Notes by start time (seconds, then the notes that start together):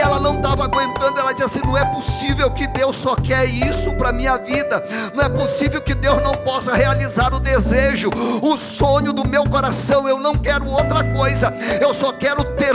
0.03 E1 F#3 G3 D4 G5, cajon bass
0.50 cajon bass
0.73 B5, cajon slap
0.96 cajon slap
1.39 cajon slap
1.62 F#1 A5, cajon bass
1.82 G5, cajon slap
2.08 muted upright bass stroke, cajon bass
2.29 G1, cajon bass
2.75 cajon slap
3.18 F1, cajon bass
3.61 E1 G3 D4 F#4 E5, cajon bass
4.07 cajon slap
4.35 cajon slap
4.51 D5, cajon slap
4.97 cajon slap
5.20 F#1 B4, cajon bass
5.34 C5
5.39 C#5, cajon slap
5.66 muted upright bass stroke, cajon bass
5.87 G1, cajon bass
6.09 D5
6.33 cajon slap
6.74 A1 D5, cajon slap
7.21 B1, cajon bass
7.65 A3 D4 C#5, cajon slap
7.93 cajon slap
8.12 cajon slap
8.55 cajon slap
8.80 A1, cajon bass
9.00 A3 C#4 D4, cajon slap
9.25 muted upright bass stroke, cajon bass
9.45 B1, cajon bass
9.92 cajon slap
10.34 A#1, cajon bass
10.78 A1 G3 B3 C#4 E5, cajon bass
11.23 cajon slap
11.51 cajon slap
11.68 D5, cajon slap
12.13 cajon slap
12.38 B1 B4, cajon bass
12.57 C#5, cajon slap